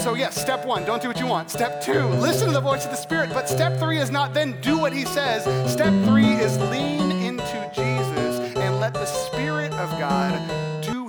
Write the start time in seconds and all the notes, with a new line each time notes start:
Already playing: E3
0.37 D3
0.76 D3
1.15 E3
1.54 D3
1.93 C3
2.12 B2
2.32 C3
2.71 D3
3.11 E3
3.30 D3
3.50 C3
4.67 E3 E4
5.06 F#4
5.25 D3
5.46 C3 G4
5.65 B2
5.84 G2 B4
6.03 A2
6.23 B2 A4
6.42 C3
6.61 D3 G4
6.80 E3
6.99 F#3 F#4
7.38 D3 B4
7.77 C3 A4
7.97 G4
8.17 B2 F#4
8.56 C3 A4
8.95 D3 D5
9.14 C5
9.33 D#3 B4
9.72 A4
9.91 E3
10.10 F#3 A4
10.29 E3
10.49 D#3 B4
10.88 A4